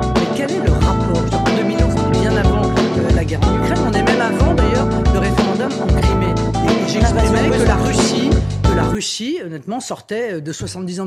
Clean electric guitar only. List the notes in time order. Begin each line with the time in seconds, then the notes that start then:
Already playing: F#4
0.82 A4
1.33 G4
1.47 E4
1.97 A4
2.45 F#4
3.43 A4
3.95 G4
4.07 E4
4.59 A4
5.06 F#4
6.03 A4
6.55 G4
6.66 E4
7.19 A4
7.67 F#4
8.65 A4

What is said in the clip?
Non, mais quel est le rapport? En 2011, on est bien avant euh, la guerre en Ukraine. On est même avant, d'ailleurs, le référendum en Crimée. Et, et j'exprimais que la Russie, que la Russie, honnêtement, sortait euh, de 70 ans